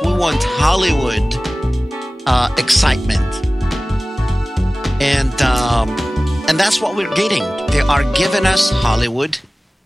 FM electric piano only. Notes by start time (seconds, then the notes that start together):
Already playing: A3 B3 D4 F#5
0.88 B3 C#4 E4 G4
2.86 A3 C#4 E4 F#4
5.41 A3 C#4 D4 F#4
7.30 B4
7.40 A4
7.58 F#4
7.68 A3 B3 D4 F#4